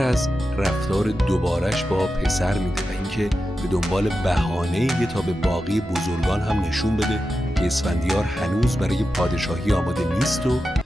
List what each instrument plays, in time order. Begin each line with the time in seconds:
Already playing: upright bass A1, five-string banjo E3 G#3 C#4 E4, steel-string acoustic guitar G#3 C#4 E4 G#4, reed electric piano C#4 G#4 E5, upright piano C#5
0.11 upright bass B1, steel-string acoustic guitar B2 D#3 F#3 C#4 D#4 B4, five-string banjo D#3, reed electric piano C#4 B4 D#5, upright piano D#5, kick
0.39 steel-string acoustic guitar F#3 C#4 D#4 B4, five-string banjo C#4, tambourine
0.53 steel-string acoustic guitar F#3 C#4 D#4 B4
0.65 steel-string acoustic guitar B2 D#3 F#3 C#4 D#4 B4, five-string banjo F#4, upright piano C#5, clap
0.92 upright bass A1, five-string banjo B3, tambourine
1.07 steel-string acoustic guitar F#3 C#4 D#4 B4
1.18 upright bass B1, steel-string acoustic guitar F#3 C#4 D#4 B4, reed electric piano C#4 B4 D#5, five-string banjo C#4, upright piano B4, kick
1.33 steel-string acoustic guitar F#3 C#4 D#4 B4
1.45 steel-string acoustic guitar F#3 C#4 D#4 B4, five-string banjo B3, tambourine
1.59 steel-string acoustic guitar F#3 C#4 D#4 B4
1.71 steel-string acoustic guitar B2 D#3 F#3 C#4 D#4 B4, reed electric piano C#4 B4 D#5, five-string banjo C#4, upright piano D#5, clap
1.98 upright bass E1, steel-string acoustic guitar F#3 C#4 D#4 B4, five-string banjo B3, upright piano D#5, tambourine
2.25 upright bass F#1, steel-string acoustic guitar F#3 C#4 F#4 A4, five-string banjo F#3, reed electric piano C#4 G#4 F#5, upright piano F#5, kick
2.33 reed electric piano A4
2.51 steel-string acoustic guitar F#3 C#4 F#4 A4, five-string banjo C#4, tambourine
2.66 steel-string acoustic guitar C#4 F#4 A4
2.78 steel-string acoustic guitar F#3 C#4 F#4 A4, five-string banjo F#4, clap
3.04 upright bass F#1, five-string banjo A3, tambourine
3.19 steel-string acoustic guitar C#4 F#4 A4
3.31 upright bass F#1, steel-string acoustic guitar F#3 C#4 F#4 A4, reed electric piano C#4 A4 F#5, five-string banjo C#4, kick
3.46 steel-string acoustic guitar C#4 F#4 A4
3.57 steel-string acoustic guitar F#3 C#4 F#4 A4, five-string banjo A3, tambourine
3.72 steel-string acoustic guitar C#4 F#4 A4
3.83 steel-string acoustic guitar F#3 C#4 F#4 A4, reed electric piano C#4 A4 F#5, five-string banjo C#4, clap
3.98 steel-string acoustic guitar C#4 F#4 A4
4.10 upright bass F#1, steel-string acoustic guitar F#3 C#4 F#4 A4, five-string banjo A3, upright piano F#5, tambourine
4.36 upright bass E2, five-string banjo E3, steel-string acoustic guitar E3 F#3 B3 E4 B4, reed electric piano B3 F#4 E5, upright piano G#5, kick
4.63 steel-string acoustic guitar F#3 B3 E4 B4, five-string banjo E4, tambourine
4.78 steel-string acoustic guitar B3 E4 B4
4.89 steel-string acoustic guitar E3 F#3 B3 B4, five-string banjo F#4, upright piano F#5, clap
5.16 upright bass D#2, five-string banjo B3, tambourine
5.31 steel-string acoustic guitar B3 E4 B4
5.42 upright bass E2, steel-string acoustic guitar F#3 B3 E4 B4, reed electric piano B3 F#4 D#5, five-string banjo E4, upright piano E5, kick
5.52 reed electric piano E5
5.57 steel-string acoustic guitar B3 E4 B4
5.69 steel-string acoustic guitar F#3 B3 E4 B4, five-string banjo B3, tambourine
5.83 steel-string acoustic guitar B3 E4 B4
5.95 steel-string acoustic guitar E3 F#3 B3 E4 B4, reed electric piano B3 F#4 E5, five-string banjo E4, upright piano G#5, clap
6.11 steel-string acoustic guitar B3 E4 B4
6.23 upright bass C#2, five-string banjo E3, steel-string acoustic guitar G#3 C#4 E4 G#4, reed electric piano C#4 G#4 E5, upright piano F#5, kick, tambourine
6.50 upright bass C#2, steel-string acoustic guitar C#3 G#3 C#4 E4 G#4, five-string banjo E3, upright piano G#5
6.76 steel-string acoustic guitar G#3 C#4 E4 G#4, five-string banjo C#4, tambourine
6.91 steel-string acoustic guitar C#4 E4 G#4
7.02 steel-string acoustic guitar C#3 G#3 C#4 E4 G#4, five-string banjo E4, upright piano F#5, clap
7.29 upright bass B1, five-string banjo G#3, tambourine
7.44 steel-string acoustic guitar C#4 E4 G#4
7.54 upright bass C#2, steel-string acoustic guitar G#3 C#4 E4 G#4, reed electric piano C#4 G#4 E5, five-string banjo C#4, upright piano E5, kick
7.70 steel-string acoustic guitar C#4 E4 G#4
7.82 steel-string acoustic guitar G#3 C#4 E4 G#4, five-string banjo G#3, tambourine
7.97 steel-string acoustic guitar C#4 E4 G#4
8.08 steel-string acoustic guitar C#3 G#3 C#4 E4 G#4, reed electric piano C#4 G#4 E5, five-string banjo C#4, upright piano G#5, clap
8.23 steel-string acoustic guitar C#4 E4 G#4
8.34 upright bass A1, steel-string acoustic guitar G#3 C#4 E4 G#4, five-string banjo G#3, upright piano C#5, tambourine
8.61 upright bass B1, steel-string acoustic guitar B2 D#3 F#3 C#4 D#4 B4, five-string banjo D#3, reed electric piano C#4 B4 D#5, kick
8.88 steel-string acoustic guitar F#3 C#4 D#4 B4, five-string banjo C#4, tambourine
9.03 steel-string acoustic guitar F#3 C#4 D#4 B4
9.16 steel-string acoustic guitar B2 D#3 F#3 C#4 D#4 B4, five-string banjo F#4, upright piano D#5, clap
9.42 upright bass A1, five-string banjo B3, tambourine
9.56 steel-string acoustic guitar F#3 C#4 D#4 B4
9.68 upright bass B1, steel-string acoustic guitar F#3 C#4 D#4 B4, reed electric piano C#4 B4 D#5, five-string banjo C#4, upright piano C#5, kick
9.83 steel-string acoustic guitar F#3 C#4 D#4 B4
9.95 steel-string acoustic guitar F#3 C#4 D#4 B4, five-string banjo B3, upright piano B4, tambourine
10.10 steel-string acoustic guitar F#3 C#4 D#4 B4, upright piano C#5
10.22 steel-string acoustic guitar B2 D#3 F#3 C#4 D#4 B4, reed electric piano C#4 B4 D#5, five-string banjo C#4, upright piano D#5, clap
10.36 steel-string acoustic guitar F#3 C#4 D#4 B4
10.48 upright bass D#2, steel-string acoustic guitar F#3 C#4 D#4 B4, five-string banjo B3, tambourine
10.65 upright piano F#5
10.75 upright bass E2, steel-string acoustic guitar E3 G#3 B3 E4 B4, five-string banjo E3, reed electric piano B3 G#4 E5, kick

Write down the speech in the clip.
از رفتار دوبارش با پسر میده و اینکه به دنبال بهانه یه تا به باقی بزرگان هم نشون بده که اسفندیار هنوز برای پادشاهی آماده نیست و